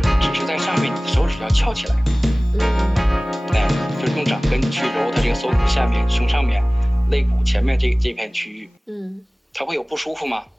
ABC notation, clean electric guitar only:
X:1
M:4/4
L:1/16
Q:1/4=82
K:Bbm
V:1 name="Clean electric guitar"
[F,DEA]3 [F,DEA]8- [F,DEA]3 [F,DEB]2 | [F,DEA]3 [F,DEA]6- [F,DEA] [F,DEA]4 [F,B,DA]2- | [F,B,DA]16 |]